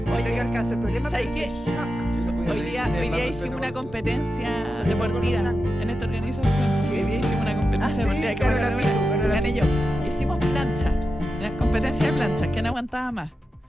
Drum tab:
CC |----------------|----------------|x---------------|----------------|
SH |----------------|----------------|xx-xxx-xxxxxxxxx|xx-xxx-xxxxxxxxx|
SD |----------------|----------------|----o-------o---|----o-------o---|
BD |----------------|----------------|o-----o-o-o-----|o-----o---o-----|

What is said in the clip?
Yo Oye, creo que alcanzo. El problema ¿sabes es qué? el shock. Yo les voy a Hoy que día, hoy día hicimos una competencia deportiva en esta organización. ¿Qué? Hoy día hicimos una competencia Ah, sí, deportiva. que ganó la Pitu, ganó la Gané yo. Hicimos plancha. ¿ya? Competencia de planchas. ¿Quién aguantaba más?